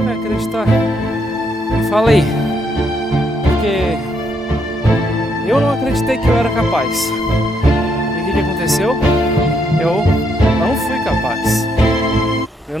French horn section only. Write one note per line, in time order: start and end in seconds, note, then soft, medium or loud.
0.00 4.81 A3 medium
0.00 2.01 E4 medium
2.07 4.86 F4 soft
4.86 10.37 A3 soft
4.86 7.47 E4 soft
7.64 10.37 F4 soft
10.42 12.46 C4 medium
10.42 12.46 E4 medium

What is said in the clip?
vai acreditar? Me fala aí. Porque eu não acreditei que eu era capaz. E o que, que aconteceu? Eu não fui capaz. Eu